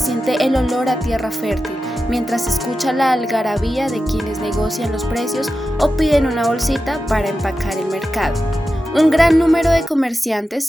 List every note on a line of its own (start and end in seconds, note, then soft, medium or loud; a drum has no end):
0.00 0.10 A#2 medium
0.00 0.10 F#3 medium
0.00 2.93 G#3 medium
0.00 0.55 D#4 medium
0.00 0.70 D#4 loud
0.00 0.97 D#4 medium
0.00 0.98 F#4 medium
0.00 2.93 G#4 medium
0.00 0.98 A#4 medium
0.00 0.98 F5 medium
0.05 0.86 D#3 medium
0.05 shaker medium
0.23 0.90 F3 medium
0.23 shaker soft
0.37 cross-stick medium
0.37 shaker soft
0.55 0.65 A#1 medium
0.55 2.46 D#4 loud
0.55 shaker soft
0.69 0.75 D#4 medium
0.69 darbuka tek medium
0.69 shaker medium
0.74 0.94 C#4 medium
0.87 1.00 D#3 medium
0.87 shaker soft
0.94 1.03 F4 medium
1.00 1.15 D#1 medium
1.00 1.86 D#3 medium
1.00 2.90 C#4 medium
1.00 2.29 D#4 loud
1.00 2.91 G#4 medium
1.00 2.90 D#5 medium
1.00 2.90 F5 medium
1.00 kick loud
1.00 shaker soft
1.19 shaker soft
1.33 shaker medium
1.51 1.61 D#1 loud
1.51 kick medium
1.51 cross-stick soft
1.51 darbuka tek medium
1.51 shaker soft
1.65 2.02 F3 loud
1.65 cross-stick loud
1.65 shaker soft
1.83 2.02 A#2 loud
1.83 darbuka ka medium
1.83 shaker soft
1.97 2.10 D#1 medium
1.97 2.59 D#3 medium
1.97 kick loud
1.97 shaker medium
2.15 2.66 F3 medium
2.15 shaker soft
2.29 2.59 F4 medium
2.29 shaker soft
2.47 2.57 D#1 loud
2.47 5.02 D#4 loud
2.47 darbuka tek medium
2.47 shaker soft
2.60 3.55 D#3 loud
2.60 2.65 F#4 loud
2.60 darbuka ka medium
2.60 darbuka tek medium
2.60 shaker medium
2.64 3.58 F4 loud
2.78 3.62 F3 medium
2.78 shaker soft
3.56 3.70 F1 loud
3.56 4.41 D#3 medium
3.56 6.09 D#4 medium
3.56 4.54 D#4 loud
3.56 6.09 F4 medium
3.56 6.09 G#4 medium
3.56 kick loud
3.56 shaker soft
3.75 shaker soft
3.87 4.16 D#3 medium
3.87 4.17 G#3 medium
3.87 4.17 F4 medium
3.87 shaker medium
4.06 4.16 F1 loud
4.06 shaker soft
4.20 4.57 F3 medium
4.20 4.35 F4 medium
4.20 kick loud
4.20 cross-stick loud
4.20 shaker soft
4.36 4.57 A#2 loud
4.36 5.29 D#3 medium
4.36 5.30 G#3 medium
4.36 darbuka ka medium
4.36 shaker soft
4.40 5.31 F4 loud
4.52 4.66 F1 medium
4.52 5.33 D#3 medium
4.52 4.85 F4 loud
4.52 shaker medium
4.70 5.37 F3 medium
4.70 shaker soft
4.83 5.15 G#4 loud
4.83 kick loud
4.83 shaker soft
5.02 5.12 F1 loud
5.02 6.94 D#4 loud
5.02 darbuka ka medium
5.02 shaker soft
5.15 6.07 G#4 loud
5.15 shaker medium
5.32 6.09 D#3 medium
5.32 5.47 D#3 loud
5.32 6.10 G#3 medium
5.32 6.11 F4 medium
5.32 shaker soft
5.48 6.17 D#3 medium
5.48 kick loud
5.48 cross-stick loud
5.48 shaker soft
5.66 6.06 F1 medium
5.66 shaker soft
5.80 darbuka tek medium
5.80 shaker medium
5.99 shaker soft
6.11 6.25 F1 loud
6.11 6.49 F3 loud
6.11 8.65 C#4 medium
6.11 8.65 G#4 medium
6.11 6.77 A#4 loud
6.11 8.65 D#5 medium
6.11 9.87 G#5 loud
6.11 kick loud
6.11 shaker soft
6.30 6.49 A#2 loud
6.30 shaker soft
6.42 6.72 C#3 medium
6.42 7.24 D#3 medium
6.42 6.72 A#3 medium
6.42 6.73 F4 medium
6.42 shaker medium
6.61 6.72 F1 loud
6.61 7.29 F3 medium
6.61 darbuka tek medium
6.61 shaker soft
6.75 6.90 C#3 medium
6.75 6.91 A#3 medium
6.75 6.92 F4 medium
6.75 kick loud
6.75 cross-stick loud
6.75 shaker soft
6.92 8.64 C#3 medium
6.92 8.65 A#3 medium
6.92 8.85 D#4 loud
6.92 8.66 F4 medium
6.92 darbuka ka medium
6.92 shaker soft
7.07 7.21 F1 medium
7.07 7.41 G#4 loud
7.07 shaker medium
7.26 7.38 D#3 loud
7.26 shaker soft
7.39 8.24 D#3 medium
7.39 7.73 F4 loud
7.39 kick loud
7.39 shaker soft
7.57 7.68 F1 loud
7.57 darbuka tek medium
7.57 shaker soft
7.71 8.70 G#4 loud
7.71 darbuka ka medium
7.71 shaker medium
7.90 shaker soft
8.03 8.40 F3 medium
8.03 kick loud
8.03 cross-stick medium
8.03 shaker soft
8.22 8.61 F1 medium
8.22 8.40 A#2 loud
8.22 shaker soft
8.35 8.72 D#3 medium
8.35 darbuka dum medium
8.35 shaker medium
8.53 8.72 F3 medium
8.53 darbuka tek medium
8.53 shaker soft
8.67 8.81 F#1 loud
8.67 9.87 D#4 medium
8.67 9.87 F#4 medium
8.67 9.01 F#4 loud
8.67 9.87 A#4 medium
8.67 kick loud
8.67 shaker soft
8.85 9.87 D#4 loud
8.85 shaker soft
8.98 9.27 D#3 medium
8.98 9.28 C#4 medium
8.98 9.28 F#4 loud
8.98 9.87 A#4 loud
8.98 shaker medium
9.17 9.27 F#1 loud
9.17 9.31 D#3 loud
9.17 shaker soft
9.30 9.45 D#3 medium
9.30 9.87 D#3 medium
9.30 9.45 C#4 medium
9.30 9.46 F#4 medium
9.30 kick loud
9.30 cross-stick loud
9.30 shaker soft
9.48 9.87 D#3 loud
9.48 9.87 C#4 medium
9.48 darbuka ka medium
9.48 shaker soft
9.52 9.87 F#4 loud
9.63 9.76 F#1 loud
9.63 shaker medium
9.81 shaker soft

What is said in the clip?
siente el olor a tierra fértil, mientras escucha la algarabía de quienes negocian los precios o piden una bolsita para empacar el mercado. Un gran número de comerciantes